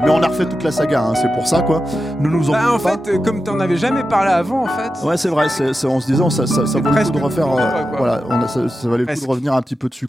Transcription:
<<
  \new Staff \with { instrumentName = "Upright piano" } { \time 4/4 \key cis \minor \tempo 4 = 80 << { dis''4 dis''8 fis''8 eis''4 r4 | \key fis \minor r8 d'''8 e'''4 fis'''4 a'''8. r16 | r8 d'''8 e'''4 fis'''4 e'''8. r16 | } \\ { fis'2 b'2 | r8 d''8 <e'' a''>4 <fis'' a'' cis'''>4 <a'' e'''>8. r16 | r8 d''8 <e'' a''>4 <fis'' a''>4 <e'' a''>8. r16 | } >> }
  \new Staff \with { instrumentName = "Upright piano" } { \clef bass \time 4/4 \key cis \minor <b,, b,>8 fis8 dis'8 b,8 <cis, cis>8 gis8 eis'8 gis'8 | \key fis \minor <fis,, fis,>8 cis8 a8 cis'8 e'2 | <d,, d,>8 a,8 d8 fis8 a2 | }
>>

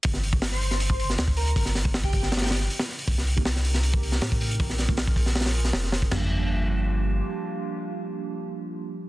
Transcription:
<<
  \new Staff \with { instrumentName = "Digital synth lead" } { \time 4/4 \key g \minor \tempo 4 = 158 r4 r16 c''8 r8 c''8 r8. bes'8 | r4 r16 g'8 r8 g'16 g'16 r4 r16 | r1 | r1 |
r1 | r1 | }
  \new Staff \with { instrumentName = "Ambient pad" } { \time 4/4 \key g \minor << { r1 | r1 | bes'1~ | bes'1 |
<bes d' f' g'>1~ | <bes d' f' g'>1 | } \\ { r1 | r1 | <c' ees' g'>1 | <des' f' aes'>1 |
r1 | r1 | } >> }
  \new Staff \with { instrumentName = "Tine electric piano" } { \time 4/4 \key g \minor r1 | r1 | r8. <bes c' ees' g'>16 r2. | r8. <aes bes des' f'>16 r2. |
<f g bes d'>1~ | <f g bes d'>1 | }
  \new Staff \with { instrumentName = "Sub bass" } { \clef bass \time 4/4 \key g \minor g,,2. d,4 | g,,2. r4 | c,2. a,4 | bes,,2. f,,4 |
g,,2. r4 | r1 | }
  \new DrumStaff \with { instrumentName = "Drums" } \drummode { \time 4/4 <hho bd>16 sn16 hho16 bd16 <hho sn>16 sn16 hho16 sn16 hho16 bd16 hho16 sn16 <hho sn>16 bd16 hho16 hh16 | <hho bd>16 sn16 <hho sn>16 bd16 <hho sn>16 bd16 <hho bd>16 sn16 <hho sn>32 <hho sn>32 <hho sn>32 <hho sn>32 <hho sn>16 sn16 hho16 <hho sn>16 sn16 hho16 | <hho bd>16 sn16 hho16 bd16 <hho sn>16 sn16 hho16 sn16 hho16 bd16 hho16 sn16 <hho sn>16 bd16 hho16 hh16 | <hho bd>16 sn16 <hho sn>16 bd16 <hho sn>16 bd16 <hho bd>16 sn16 <hho sn>32 <hho sn>32 <hho sn>16 hho16 sn16 <hho sn>16 sn16 <hho sn>16 bd16 |
<cymc sn tomfh>4 r4 r4 r4 | r4 r4 r4 r4 | }
>>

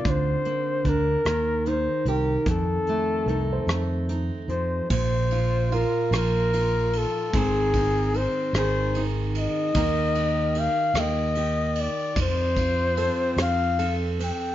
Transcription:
<<
  \new Staff \with { instrumentName = "Flugelhorn" } { \time 6/8 \key bes \major \tempo 4. = 50 c''4 bes'4 c''8 bes'8 | a'2 r8 c''8 | c''4 bes'8 bes'4 a'8 | aes'4 c''8 c''8 r8 ees''8~ |
ees''4 f''8 ees''4 d''8 | c''4. f''8 r8 g''8 | }
  \new Staff \with { instrumentName = "Felt piano" } { \time 6/8 \key bes \major f'8 r2 r8 | r4 a'16 c''4 r8. | r4 f'4 r4 | r2. |
bes'4 r2 | r4 a'4 r4 | }
  \new Staff \with { instrumentName = "Steel-string acoustic guitar" } { \time 6/8 \key bes \major << { r8 bes8 d'8 r8 ees'8 g'8 | r8 a8 ees'8 ees'8 ees'4 | r8 f'8 f'8 f'8 f'4 | <ees c' ees'>8 ees'8 ees'8 aes'8 ees'4 |
<bes ees' g'>8 g'8 g'8 g'8 g'4 | r8 f'8 c'4 a'8 c'8 | } \\ { d4. ees4. | f,2~ f,8 f8 | bes,4. f4. | aes,4. ees4. |
ees4. bes4. | f,4. f,4. | } >> }
  \new Staff \with { instrumentName = "Fretless electric bass" } { \clef bass \time 6/8 \key bes \major d,8 r8 d,8 ees,4 c,8 | f,8 r8 c,8 f,4 f,8 | bes,,4. bes,,4. | aes,,4. aes,,4. |
ees,4. ees,4. | f,4. f,4. | }
  \new DrumStaff \with { instrumentName = "Drums" } \drummode { \time 6/8 <hh bd>8 hh8 <hh bd>8 <hh ss>8 hh8 hh8 | <hh bd>8 hh8 hh8 <hh ss>8 hh8 hh8 | <bd cymr>8 cymr8 cymr8 <cymr ss>8 cymr8 cymr8 | <bd cymr>8 <bd cymr>8 cymr8 <cymr ss>8 cymr8 cymr8 |
<bd cymr>8 cymr8 cymr8 <cymr ss>8 cymr8 cymr8 | <bd cymr>8 <bd cymr>8 cymr8 <cymr ss>8 cymr8 cymr8 | }
>>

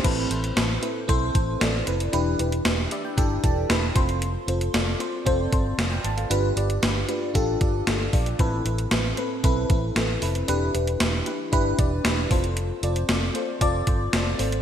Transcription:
<<
  \new Staff \with { instrumentName = "FM electric piano" } { \time 4/4 \key a \minor \tempo 4 = 115 << { r1 | r4. e''16 g''16 g''8 a''8 b''8 c'''8 | r2. <a' f''>16 <b' g''>16 <c'' a''>16 <a' f''>16~ | <a' f''>16 r2. r8. |
r1 | r1 | r1 | } \\ { <c' e' a' b'>8 <c' e' a' c''>8 <c' e' a' b'>8 <c' e' a' b'>8 <c' e' a' c''>8 <c' e' a' c''>8 <c' e' a' d''>8 <c' e' a' b'>8 | <d' e' g' b'>8 <d' e' g' b'>8 <d' e' g' b'>8 <d' e' g' d''>8 <d' e' g' a'>8 <d' e' g' a'>8 <d' e' g' b'>8 <c' f' a' c''>8~ | <c' f' a' c''>8 <c' f' a' c''>8 <c' f' a' d''>8 <c' f' a' c''>8 <c' f' a' c''>8 <c' f' a' c''>8 r4 | <d' f' g' b'>8 <d' f' g' d''>8 <d' f' g' b'>8 <d' f' g' b'>8 <d' f' g' a'>8 <d' f' g' d''>8 <d' f' g' a'>8 <d' f' g' d''>8 |
<c' e' a' b'>8 <c' e' a' b'>8 <c' e' a' b'>8 <c' e' a' b'>8 <c' e' a' b'>8 <c' e' a' b'>8 <c' e' a' b'>8 <c' e' a' b'>8 | <d' e' g' b'>8 <d' e' g' b'>8 <d' e' g' b'>8 <d' e' g' b'>8 <d' e' g' b'>8 <d' e' g' d''>8 <d' e' g' b'>8 <c' f' a' c''>8~ | <c' f' a' c''>8 <c' f' a' d''>8 <c' f' a' d''>8 <c' f' a' c''>8 <c' f' a' d''>8 <c' f' a' c''>8 <c' f' a' c''>8 <c' f' a' c''>8 | } >> }
  \new Staff \with { instrumentName = "FM electric piano" } { \clef bass \time 4/4 \key a \minor a,4. r2 r8 | e4. r2 r8 | r1 | g,4. r2 r8 |
a,4. r2 r8 | e4. r2 r8 | r1 | }
  \new Staff \with { instrumentName = "Fingered electric bass" } { \clef bass \time 4/4 \key a \minor a,,8 a,,8 a,,8 r8 b,,8 a,,8 a,,8 f,,8 | e,,8 e,,8 e,,8 r8 g,,8 e,,8 e,,8 f,,8~ | f,,8 f,,8 f,,8 r8 f,,8 g,,8 f,,8 gis,,8 | g,,8 g,,8 g,,8 r8 a,,8 g,,8 g,,8 bes,,8 |
a,,8 a,,8 a,,8 r8 b,,8 a,,8 a,,8 f,,8 | e,,8 e,,8 e,,8 r8 g,,8 e,,8 e,,8 f,,8~ | f,,8 f,,8 f,,8 r8 f,,8 g,,8 f,,8 gis,,8 | }
  \new DrumStaff \with { instrumentName = "Drums" } \drummode { \time 4/4 <cymc hh bd>8 hh16 hh16 <hh sn>8 hh8 <hh bd>8 <hh bd>8 <hh sn>8 hh16 hh16 | hh8 hh16 hh16 <hh sn>8 hh8 <hh bd>8 <hh bd>8 <hh sn>8 <hh bd>16 hh16 | hh8 hh16 hh16 <hh sn>8 hh8 <hh bd>8 <hh bd>8 <hh sn>8 hh16 hh16 | hh8 hh16 hh16 <hh sn>8 hh8 <hh bd>8 <hh bd>8 <hh sn>8 <hho bd>16 hh16 |
<hh bd>8 hh16 hh16 <hh sn>8 hh8 <hh bd>8 <hh bd>8 <hh sn>8 hho16 hh16 | hh8 hh16 hh16 <hh sn>8 hh8 <hh bd>8 <hh bd>8 <hh sn>8 <hho bd>16 hh16 | hh8 hh16 hh16 <hh sn>8 hh8 <hh bd>8 <hh bd>8 <hh sn>8 hho16 hh16 | }
>>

